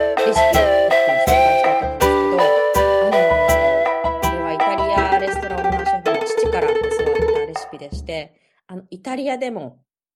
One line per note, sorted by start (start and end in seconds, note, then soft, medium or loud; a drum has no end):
0.00 0.16 E4 medium
0.00 0.13 A4 medium
0.00 0.17 A4 medium
0.00 0.16 C5 medium
0.00 0.13 D5 loud
0.00 0.16 E5 medium
0.00 0.17 A5 medium
0.17 0.35 E4 medium
0.17 0.34 A4 medium
0.17 0.35 C5 medium
0.17 0.34 C5 medium
0.17 0.36 E5 medium
0.17 0.34 A5 medium
0.17 bombo rim medium
0.34 0.53 E4 soft
0.34 0.54 C5 medium
0.34 0.54 C5 soft
0.34 0.56 E5 loud
0.34 0.54 A5 medium
0.34 bombo low medium
0.53 0.90 E4 medium
0.53 0.92 G4 medium
0.53 0.91 G4 medium
0.53 0.90 C5 medium
0.53 0.91 D5 loud
0.53 0.89 E5 medium
0.53 0.91 G5 medium
0.53 bombo low medium
0.53 shaker medium
0.90 1.09 E4 medium
0.90 1.27 C5 medium
0.90 1.08 C5 medium
0.90 1.26 E5 medium
0.90 1.09 E5 medium
0.90 1.07 G5 medium
0.90 bombo rim medium
1.09 1.26 E4 soft
1.09 1.26 C5 medium
1.09 1.26 G5 medium
1.27 1.63 E4 medium
1.27 1.64 G4 medium
1.27 1.64 C5 medium
1.27 1.79 C5 loud
1.27 1.62 E5 medium
1.27 1.78 G5 loud
1.27 1.64 G5 medium
1.27 bombo low medium
1.27 shaker medium
1.63 1.83 E4 medium
1.63 1.82 C5 medium
1.63 1.82 E5 medium
1.63 1.81 G5 medium
1.63 bombo rim medium
1.82 2.00 E4 soft
1.82 2.01 C5 soft
1.82 1.99 G5 medium
1.82 bombo low medium
2.00 2.41 D4 medium
2.00 2.37 G4 medium
2.00 2.40 G4 loud
2.00 2.37 B4 medium
2.00 2.37 D5 medium
2.00 2.36 G5 medium
2.00 2.38 B5 medium
2.00 bombo low medium
2.00 shaker medium
2.37 2.76 A4 medium
2.37 2.56 B4 medium
2.37 2.56 D5 medium
2.37 2.75 D5 medium
2.37 2.56 G5 medium
2.37 2.55 B5 medium
2.37 bombo rim medium
2.56 2.74 B4 soft
2.56 2.74 D5 medium
2.56 2.74 B5 medium
2.74 3.11 G4 medium
2.74 3.15 G4 medium
2.74 3.11 B4 medium
2.74 3.11 D5 medium
2.74 3.14 D5 loud
2.74 3.10 G5 medium
2.74 3.12 B5 medium
2.74 bombo low medium
2.74 shaker medium
3.11 3.29 B4 medium
3.11 4.23 B4 medium
3.11 3.29 D5 medium
3.11 4.22 E5 medium
3.11 3.30 G5 medium
3.11 3.28 B5 medium
3.11 bombo rim medium
3.29 3.48 B4 soft
3.29 3.48 D5 soft
3.29 3.48 B5 medium
3.29 bombo low medium
3.48 3.84 E4 medium
3.48 3.85 G4 medium
3.48 3.85 E5 medium
3.48 3.84 G5 medium
3.48 3.85 B5 medium
3.48 bombo low medium
3.48 shaker medium
3.85 4.04 E4 medium
3.85 4.04 E5 medium
3.85 4.04 G5 medium
3.85 4.03 B5 medium
3.85 bombo rim medium
4.04 4.22 E4 medium
4.04 4.22 E5 medium
4.04 4.22 B5 medium
4.04 bombo low medium
4.22 4.59 E4 medium
4.22 4.59 G4 medium
4.22 4.60 E5 medium
4.22 4.59 G5 medium
4.22 4.60 B5 loud
4.22 bombo low medium
4.22 shaker medium
4.60 4.78 E4 medium
4.60 4.78 E5 medium
4.60 4.78 G5 medium
4.60 4.77 B5 medium
4.60 bombo rim medium
4.78 4.97 E4 medium
4.78 4.97 E5 medium
4.78 4.96 B5 medium
4.78 bombo low soft
4.96 5.04 E4 medium
4.96 5.04 G4 medium
4.96 bombo low medium
5.05 5.11 G4 soft
5.12 5.18 G4 medium
5.27 5.34 G4 medium
5.33 5.41 G4 soft
5.33 bombo low soft
5.42 5.49 G4 soft
5.50 5.56 G4 soft
5.50 bombo low soft
5.58 5.63 G4 medium
5.64 5.71 G4 medium
5.70 5.78 G4 soft
5.70 bombo low medium
5.79 5.85 G4 soft
5.86 5.94 G4 medium
6.06 6.14 E4 medium
6.06 6.13 A4 medium
6.06 bombo rim soft
6.14 6.20 A4 medium
6.21 6.28 A4 medium
6.30 6.36 A4 medium
6.37 6.44 A4 medium
6.44 6.51 A4 medium
6.44 bombo low medium
6.53 6.60 A4 medium
6.62 6.67 A4 medium
6.68 6.74 A4 medium
6.75 6.82 A4 medium
6.81 6.90 A4 medium
6.81 bombo low soft
6.91 6.98 A4 medium
6.99 7.05 A4 medium
6.99 bombo low soft
7.06 7.13 A4 medium
7.15 7.20 A4 medium
7.15 bombo low medium
7.22 7.27 A4 medium
7.28 7.34 A4 medium
7.36 7.43 A4 medium
7.56 bombo rim soft
7.92 bombo low medium